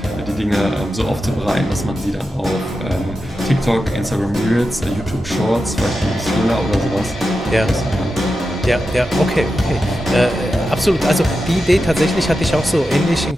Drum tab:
CC |----------------|----------------|----------------|x-x-x-x-x-x-x-x-|
HH |x-x-x-x-x-x-x-x-|x-x-x-x-x-x-x-x-|x-x-x-x-x-x-x-x-|----------------|
SD |----o-------o---|----o------oo---|----o-------o---|----o-------o---|
BD |o-------o-o---o-|--------o-------|o-------o-o-----|o-o-----o-------|

CC |x-x-x-x-x-x-x-x-|x-x-x-x-x-x-x-x-|x-x-x-x-x-x-x-x-|
HH |----------------|----------------|----------------|
SD |----o-------o---|----o----o--o---|----o----o--o---|
BD |o-o-----o-------|o-o-----o-----o-|--o-----o-------|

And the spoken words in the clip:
äh, die Dinge ähm, so aufzubereiten, dass man sie dann auf ähm, TikTok, Instagram Reels, äh, YouTube Shorts, vielleicht noch einen Thriller oder sowas dann ja. posten kann. Ja, ja, okay, okay. Äh, absolut. Also die Idee tatsächlich hatte ich auch so ähnlich im